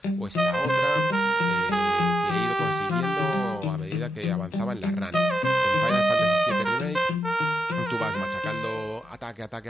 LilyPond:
<<
  \new Staff \with { instrumentName = "Trumpet" } { \time 4/4 \key ees \major \tempo 4 = 100 r8 ees''16 c''16 c''8. bes'4 aes'4 g'16~ | g'8. f'16 g'4 r2 | r8 ees''16 c''16 c''8. ees''4 c''16 bes'8 c''8 | bes'8. c''16 bes'8 c''2 r8 | }
  \new Staff \with { instrumentName = "Clean electric guitar" } { \clef bass \time 4/4 \key ees \major g8 f8 c8 ees16 g8 f8 g8 f8 f16~ | f16 ees8 f8 ees16 g8 ees8 ees8 f8 g8 | g8 f8 c8 ees16 g8 f8 g8 f8 f16~ | f16 ees8 f8 ees16 g8 ees8 ees8 f8 g8 | }
>>